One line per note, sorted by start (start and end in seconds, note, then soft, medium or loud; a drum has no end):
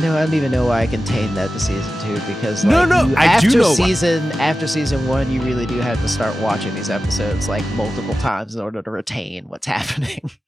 0.00 0.53 G2 medium
0.00 1.60 G2 medium
0.00 1.60 D3 loud
0.00 0.29 D3 medium
0.00 1.63 G3 loud
0.00 0.26 G3 medium
0.00 1.58 F4 medium
0.00 8.29 B4 medium
0.00 1.13 G5 medium
0.00 8.09 G5 medium
0.27 0.82 D3 medium
0.27 0.80 G3 medium
0.27 crash medium
0.53 0.74 G1 medium
0.53 kick loud
0.53 crash medium
0.80 1.43 G1 medium
0.80 1.07 D3 medium
0.80 1.10 G3 medium
0.80 kick medium
0.80 crash medium
1.07 1.60 G2 medium
1.07 1.60 D3 medium
1.07 1.62 G3 medium
1.07 1.60 E5 medium
1.07 snare loud
1.07 crash medium
1.36 crash medium
1.60 1.83 A1 loud
1.60 2.15 A2 loud
1.60 2.17 E3 medium
1.60 2.19 A3 loud
1.60 5.92 C4 medium
1.60 2.17 E5 medium
1.60 kick loud
1.60 crash medium
1.89 snare soft
1.89 crash medium
2.15 3.23 A2 medium
2.15 2.46 E3 medium
2.15 2.42 A3 medium
2.15 2.71 G5 medium
2.15 snare loud
2.15 crash medium
2.42 2.99 E3 medium
2.42 2.96 A3 medium
2.42 crash medium
2.70 2.91 A1 loud
2.70 3.52 A5 loud
2.70 kick loud
2.70 crash medium
2.97 3.60 A1 medium
2.97 3.24 E3 medium
2.97 3.26 A3 medium
2.97 kick medium
2.97 crash medium
3.23 3.77 A2 medium
3.23 3.78 E3 medium
3.23 3.80 A3 medium
3.23 snare loud
3.23 crash medium
3.51 3.80 A5 medium
3.51 crash medium
3.78 3.99 A1 loud
3.78 4.32 A2 medium
3.78 4.33 E3 loud
3.78 4.35 A3 loud
3.78 5.47 G5 loud
3.78 kick loud
3.78 crash medium
4.06 snare soft
4.06 crash medium
4.33 4.87 A2 medium
4.33 4.62 E3 medium
4.33 4.59 A3 medium
4.33 snare loud
4.33 crash medium
4.60 5.16 E3 medium
4.60 5.13 A3 medium
4.60 crash medium
4.86 5.08 A1 medium
4.86 kick loud
4.86 crash medium
5.13 5.77 A1 medium
5.13 5.43 A3 medium
5.13 kick medium
5.13 crash medium
5.18 5.42 E3 medium
5.41 5.94 A2 medium
5.41 5.95 E3 medium
5.41 5.96 A3 medium
5.41 5.97 E5 medium
5.41 snare medium
5.69 snare medium
5.82 snare medium
5.94 6.16 G1 loud
5.94 7.04 G2 loud
5.94 6.49 G2 medium
5.94 6.48 D3 medium
5.94 6.50 D3 medium
5.94 6.50 F3 medium
5.94 6.51 B3 loud
5.94 6.52 D4 loud
5.94 8.29 F4 medium
5.94 6.50 G5 loud
5.94 kick loud
5.94 crash medium
5.99 6.52 G3 loud
6.22 snare soft
6.22 crash medium
6.49 7.56 G2 medium
6.49 7.04 D3 medium
6.49 6.78 D3 medium
6.49 7.05 F3 medium
6.49 6.75 G3 medium
6.49 7.07 B3 medium
6.49 7.06 D4 medium
6.49 7.07 G5 medium
6.49 snare loud
6.49 crash medium
6.75 7.32 D3 medium
6.75 7.30 G3 medium
6.75 crash medium
7.04 7.25 G1 medium
7.04 7.59 G2 medium
7.04 7.57 D3 loud
7.04 7.34 F3 loud
7.04 7.33 B3 loud
7.04 7.31 D4 loud
7.04 7.58 B5 loud
7.04 kick loud
7.04 crash medium
7.30 7.94 G1 medium
7.30 7.57 D3 medium
7.30 7.59 G3 medium
7.30 7.60 B3 medium
7.30 7.60 D4 medium
7.30 kick medium
7.30 crash medium
7.35 7.58 F3 medium
7.57 8.10 G2 medium
7.57 8.11 D3 medium
7.57 8.12 F3 medium
7.57 8.13 G3 medium
7.57 8.13 B3 medium
7.57 8.15 B5 loud
7.57 snare loud
7.57 crash medium
7.61 8.13 D4 medium
7.85 crash medium
8.11 8.29 G1 medium
8.11 8.29 G2 medium
8.11 8.29 D3 loud
8.11 8.29 F3 loud
8.11 8.29 G3 loud
8.11 8.29 B3 medium
8.11 8.29 D4 loud
8.11 8.29 A5 medium
8.11 kick loud
8.11 crash medium
8.15 8.29 A5 loud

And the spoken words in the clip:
know, I don't even know why I contained that to season 2 because like No, no, you, I do know why. season after season 1 you really do have to start watching these episodes like multiple times in order to retain what's happening.